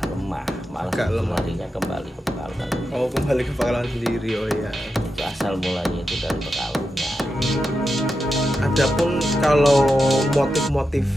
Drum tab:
HH |--o---o---oo--o-|--o---o--oo---o-|--o---o---oo--o-|--o---o--oo---o-|
BD |o---o---o---o---|o---o---o---o---|o---o---o---o---|o---o---o---o---|

HH |x-oxx-oxxxoox-ox|x-oxx-oxxooxx-ox|
BD |o---o---o---o---|o---o---o---o---|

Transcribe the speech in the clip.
lemah, malah Agak lemah. larinya kembali ke Pekalongan. sendiri. Oh, kembali ke Pekalongan sendiri. Oh iya. Itu asal mulanya itu dari Pekalongan. Mhm. Adapun kalau motif-motif